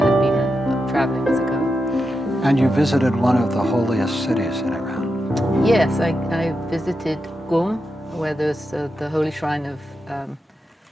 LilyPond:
\new Staff \with { instrumentName = "Grand piano" } { \time 4/4 \key c \major \tempo 4 = 48 << { <g' d''>4 <e' c''>2 r4 | <c, g, e g c' e'>1 | } \\ { c,16 g16 c'16 e'16 c'16 e'16 c'16 g16 g,16 g16 c'16 e'16 c'16 e'16 c'16 g16 | r1 | } >> }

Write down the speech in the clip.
had been uh, traveling as a girl. And you visited one of the holiest cities in Iran. Yes, I, I visited Qum, where there's uh, the holy shrine of um,